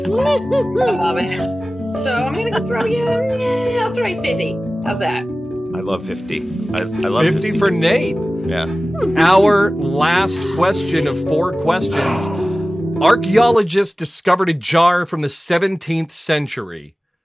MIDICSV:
0, 0, Header, 1, 2, 480
1, 0, Start_track
1, 0, Tempo, 570342
1, 1162, Time_signature, 3, 2, 24, 8
1, 3086, Tempo, 607287
1, 5486, Tempo, 583090
1, 7406, Tempo, 562324
1, 11262, End_track
2, 0, Start_track
2, 0, Title_t, "Felt piano"
2, 0, Program_c, 0, 0
2, 0, Control_c, 0, 64, 127
2, 0, Note_on_c, 0, 42, 48
2, 0, Note_on_c, 0, 66, 39
2, 0, Note_on_c, 0, 73, 70
2, 53, Note_on_c, 0, 57, 37
2, 144, Note_off_c, 0, 66, 0
2, 145, Note_off_c, 0, 73, 0
2, 154, Note_on_c, 0, 83, 54
2, 209, Note_off_c, 0, 83, 0
2, 210, Note_on_c, 0, 81, 68
2, 226, Note_on_c, 0, 66, 40
2, 306, Note_off_c, 0, 57, 0
2, 372, Note_on_c, 0, 49, 35
2, 471, Note_off_c, 0, 66, 0
2, 529, Note_on_c, 0, 66, 38
2, 622, Note_off_c, 0, 49, 0
2, 678, Note_on_c, 0, 78, 77
2, 684, Note_off_c, 0, 81, 0
2, 685, Note_on_c, 0, 54, 40
2, 779, Note_off_c, 0, 66, 0
2, 848, Note_on_c, 0, 66, 40
2, 938, Note_off_c, 0, 54, 0
2, 1012, Note_on_c, 0, 49, 38
2, 1101, Note_off_c, 0, 66, 0
2, 1130, Note_off_c, 0, 42, 0
2, 1160, Note_off_c, 0, 78, 0
2, 1167, Note_on_c, 0, 76, 71
2, 1168, Note_off_c, 0, 49, 0
2, 1169, Note_on_c, 0, 42, 50
2, 1179, Control_c, 0, 64, 0
2, 1342, Control_c, 0, 64, 127
2, 1346, Note_on_c, 0, 69, 41
2, 1507, Note_on_c, 0, 57, 38
2, 1589, Note_off_c, 0, 69, 0
2, 1637, Note_on_c, 0, 74, 69
2, 1644, Note_off_c, 0, 76, 0
2, 1653, Note_on_c, 0, 69, 43
2, 1747, Note_off_c, 0, 57, 0
2, 1822, Note_on_c, 0, 50, 38
2, 1899, Note_off_c, 0, 69, 0
2, 1974, Note_on_c, 0, 69, 41
2, 2064, Note_off_c, 0, 50, 0
2, 2126, Note_on_c, 0, 54, 41
2, 2220, Note_off_c, 0, 69, 0
2, 2278, Note_on_c, 0, 69, 42
2, 2377, Note_off_c, 0, 54, 0
2, 2438, Note_on_c, 0, 50, 38
2, 2534, Note_off_c, 0, 69, 0
2, 2568, Note_off_c, 0, 42, 0
2, 2583, Note_on_c, 0, 76, 77
2, 2592, Note_on_c, 0, 45, 51
2, 2596, Note_off_c, 0, 74, 0
2, 2599, Note_off_c, 0, 50, 0
2, 2612, Control_c, 0, 64, 0
2, 2755, Note_on_c, 0, 69, 43
2, 2757, Control_c, 0, 64, 127
2, 2910, Note_on_c, 0, 61, 37
2, 3018, Note_off_c, 0, 69, 0
2, 3078, Note_off_c, 0, 76, 0
2, 3079, Note_on_c, 0, 71, 69
2, 3087, Note_on_c, 0, 69, 39
2, 3173, Note_off_c, 0, 61, 0
2, 3245, Note_on_c, 0, 57, 34
2, 3336, Note_off_c, 0, 69, 0
2, 3403, Note_on_c, 0, 69, 38
2, 3494, Note_on_c, 0, 74, 46
2, 3495, Note_off_c, 0, 57, 0
2, 3496, Note_off_c, 0, 71, 0
2, 3552, Note_on_c, 0, 73, 62
2, 3554, Note_off_c, 0, 74, 0
2, 3559, Note_on_c, 0, 52, 39
2, 3655, Note_off_c, 0, 69, 0
2, 3712, Note_on_c, 0, 69, 35
2, 3813, Note_off_c, 0, 52, 0
2, 3871, Note_on_c, 0, 57, 35
2, 3971, Note_off_c, 0, 69, 0
2, 4003, Note_off_c, 0, 45, 0
2, 4027, Note_on_c, 0, 74, 63
2, 4031, Note_on_c, 0, 47, 45
2, 4036, Note_off_c, 0, 57, 0
2, 4036, Note_off_c, 0, 73, 0
2, 4054, Control_c, 0, 64, 0
2, 4181, Control_c, 0, 64, 127
2, 4202, Note_on_c, 0, 66, 37
2, 4368, Note_on_c, 0, 62, 33
2, 4460, Note_off_c, 0, 66, 0
2, 4541, Note_on_c, 0, 66, 36
2, 4624, Note_off_c, 0, 62, 0
2, 4694, Note_on_c, 0, 54, 32
2, 4790, Note_off_c, 0, 66, 0
2, 4851, Note_on_c, 0, 66, 34
2, 4946, Note_off_c, 0, 54, 0
2, 5003, Note_on_c, 0, 59, 34
2, 5104, Note_off_c, 0, 66, 0
2, 5163, Note_on_c, 0, 66, 34
2, 5241, Note_off_c, 0, 74, 0
2, 5262, Note_off_c, 0, 59, 0
2, 5327, Note_on_c, 0, 54, 32
2, 5422, Note_off_c, 0, 66, 0
2, 5451, Note_off_c, 0, 47, 0
2, 5474, Note_on_c, 0, 64, 61
2, 5480, Note_on_c, 0, 45, 42
2, 5486, Note_off_c, 0, 54, 0
2, 5501, Control_c, 0, 64, 0
2, 5655, Control_c, 0, 64, 127
2, 5658, Note_on_c, 0, 57, 35
2, 5716, Note_on_c, 0, 66, 56
2, 5725, Note_off_c, 0, 64, 0
2, 5827, Note_on_c, 0, 52, 32
2, 5915, Note_off_c, 0, 57, 0
2, 5968, Note_off_c, 0, 66, 0
2, 5974, Note_on_c, 0, 57, 33
2, 5974, Note_on_c, 0, 67, 56
2, 6079, Note_off_c, 0, 52, 0
2, 6143, Note_on_c, 0, 52, 33
2, 6213, Note_off_c, 0, 67, 0
2, 6220, Note_on_c, 0, 69, 62
2, 6229, Note_off_c, 0, 57, 0
2, 6306, Note_on_c, 0, 57, 33
2, 6391, Note_off_c, 0, 52, 0
2, 6453, Note_off_c, 0, 69, 0
2, 6456, Note_on_c, 0, 71, 67
2, 6463, Note_on_c, 0, 52, 37
2, 6551, Note_off_c, 0, 57, 0
2, 6571, Note_off_c, 0, 71, 0
2, 6571, Note_on_c, 0, 67, 57
2, 6621, Note_on_c, 0, 57, 33
2, 6686, Note_on_c, 0, 69, 64
2, 6689, Note_off_c, 0, 67, 0
2, 6710, Note_off_c, 0, 52, 0
2, 6768, Note_on_c, 0, 61, 35
2, 6870, Note_off_c, 0, 57, 0
2, 6891, Note_off_c, 0, 45, 0
2, 6914, Note_on_c, 0, 67, 66
2, 6920, Note_on_c, 0, 40, 47
2, 6926, Note_off_c, 0, 69, 0
2, 6928, Note_off_c, 0, 61, 0
2, 6943, Control_c, 0, 64, 0
2, 7078, Control_c, 0, 64, 127
2, 7081, Note_on_c, 0, 52, 35
2, 7234, Note_on_c, 0, 47, 33
2, 7339, Note_off_c, 0, 52, 0
2, 7391, Note_on_c, 0, 66, 63
2, 7395, Note_on_c, 0, 52, 33
2, 7399, Note_off_c, 0, 67, 0
2, 7498, Note_off_c, 0, 47, 0
2, 7560, Note_on_c, 0, 59, 35
2, 7662, Note_off_c, 0, 52, 0
2, 7718, Note_on_c, 0, 52, 35
2, 7824, Note_off_c, 0, 59, 0
2, 7881, Note_on_c, 0, 64, 63
2, 7886, Note_off_c, 0, 66, 0
2, 7890, Note_on_c, 0, 59, 40
2, 7982, Note_off_c, 0, 52, 0
2, 8050, Note_on_c, 0, 52, 36
2, 8146, Note_off_c, 0, 59, 0
2, 8215, Note_on_c, 0, 59, 39
2, 8304, Note_off_c, 0, 52, 0
2, 8331, Note_off_c, 0, 40, 0
2, 8361, Note_on_c, 0, 66, 67
2, 8363, Note_off_c, 0, 64, 0
2, 8371, Note_off_c, 0, 59, 0
2, 8372, Note_on_c, 0, 42, 46
2, 8385, Control_c, 0, 64, 0
2, 8517, Control_c, 0, 64, 127
2, 8531, Note_on_c, 0, 49, 35
2, 8586, Note_on_c, 0, 67, 58
2, 8605, Note_off_c, 0, 66, 0
2, 8684, Note_on_c, 0, 54, 35
2, 8787, Note_off_c, 0, 49, 0
2, 8833, Note_on_c, 0, 69, 65
2, 8838, Note_off_c, 0, 67, 0
2, 8843, Note_on_c, 0, 49, 35
2, 8942, Note_off_c, 0, 54, 0
2, 8989, Note_on_c, 0, 66, 36
2, 9066, Note_on_c, 0, 71, 63
2, 9079, Note_off_c, 0, 69, 0
2, 9101, Note_off_c, 0, 49, 0
2, 9151, Note_on_c, 0, 49, 36
2, 9252, Note_off_c, 0, 66, 0
2, 9307, Note_on_c, 0, 73, 70
2, 9312, Note_on_c, 0, 66, 39
2, 9315, Note_off_c, 0, 71, 0
2, 9414, Note_off_c, 0, 49, 0
2, 9462, Note_on_c, 0, 49, 41
2, 9532, Note_on_c, 0, 69, 68
2, 9557, Note_off_c, 0, 73, 0
2, 9576, Note_off_c, 0, 66, 0
2, 9629, Note_on_c, 0, 57, 39
2, 9731, Note_off_c, 0, 49, 0
2, 9774, Note_off_c, 0, 42, 0
2, 9774, Note_on_c, 0, 67, 72
2, 9780, Note_on_c, 0, 43, 50
2, 9789, Note_off_c, 0, 69, 0
2, 9798, Note_off_c, 0, 57, 0
2, 9820, Control_c, 0, 64, 0
2, 9934, Note_on_c, 0, 52, 40
2, 9960, Control_c, 0, 64, 127
2, 10112, Note_on_c, 0, 55, 38
2, 10205, Note_off_c, 0, 52, 0
2, 10262, Note_on_c, 0, 66, 69
2, 10269, Note_off_c, 0, 67, 0
2, 10274, Note_on_c, 0, 52, 40
2, 10375, Note_off_c, 0, 55, 0
2, 10442, Note_on_c, 0, 64, 38
2, 10536, Note_off_c, 0, 52, 0
2, 10611, Note_on_c, 0, 52, 40
2, 10700, Note_off_c, 0, 64, 0
2, 10754, Note_off_c, 0, 66, 0
2, 10755, Note_on_c, 0, 64, 75
2, 10864, Note_off_c, 0, 52, 0
2, 10916, Note_on_c, 0, 52, 42
2, 11084, Note_on_c, 0, 59, 42
2, 11110, Note_on_c, 0, 67, 73
2, 11120, Note_off_c, 0, 64, 0
2, 11177, Note_off_c, 0, 52, 0
2, 11198, Note_off_c, 0, 43, 0
2, 11223, Note_on_c, 0, 66, 78
2, 11231, Note_on_c, 0, 45, 54
2, 11238, Note_off_c, 0, 67, 0
2, 11244, Note_off_c, 0, 59, 0
2, 11260, Control_c, 0, 64, 0
2, 11262, Note_off_c, 0, 45, 0
2, 11262, Note_off_c, 0, 66, 0
2, 11262, End_track
0, 0, End_of_file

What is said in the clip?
I love it. So I'm gonna go throw you. Yeah, I'll throw you fifty. How's that? I love fifty. I, I love 50 50, for Nate. Yeah. Our last question of four questions. Archaeologists discovered a jar from the 17th century